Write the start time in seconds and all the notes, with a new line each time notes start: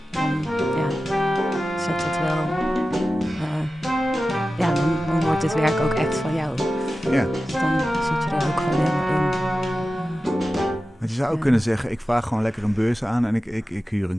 Already playing: D2
0.13 G2 C4 C5, kick, hi-hat pedal, ride
0.43 A#3, ride
0.47 A#4
0.59 C2 G3 C4 F4 A#4, kick, ride
0.89 snare
1.05 D#2 G3, kick, hi-hat pedal, ride
1.10 G4
1.35 G3 C4 F4 A4, muted upright bass stroke, ride
1.52 G2 F3 F4, kick, ride
1.98 F2, kick, hi-hat pedal, ride
2.29 muted upright bass stroke, ride
2.45 D2 F#3 F#4
2.61 high tom
2.76 high tom
2.90 F#2 A3 C4 D#4 F#4, snare, hi-hat pedal
3.21 kick, crash
3.37 D#2, kick
3.82 D2 C4, kick, hi-hat pedal, ride
3.87 C5
4.13 A#3, snare, ride
4.18 A#4
4.29 A#1 G3 G4, kick, ride
4.60 F3 F4, snare
4.75 G1, kick, hi-hat pedal, ride
5.04 F3 F4, muted upright bass stroke
5.21 A1 G3 G4, kick, ride
5.51 A3 A4, muted upright bass stroke
5.66 A#1, kick, hi-hat pedal, ride
5.96 G3 C4 F4 A4, ride
6.11 C2, kick, ride
6.57 D2 G3 C4 F4 A4, kick, hi-hat pedal, ride
6.88 snare, ride
7.03 C2 G3 C4 F4 A#4, kick, ride
7.33 snare
7.49 F2 C4, kick, hi-hat pedal, ride
7.55 C5
7.79 A#3, snare, ride
7.84 A#4
7.94 D#2, kick, ride
8.27 G3 G4
8.40 C#2 F3, kick, hi-hat pedal, ride
8.44 F4
8.56 snare
8.71 F#3 C4 D4 F#4 C5, snare
8.86 D2, kick, ride
9.17 kick
9.32 C2, hi-hat pedal, ride
9.63 ride
9.78 D2, kick
10.24 F#2 C4 D4 F#4 A4, hi-hat pedal, high tom
10.40 snare
10.54 G1 G3 C4 F4 G4 A4, kick, snare, crash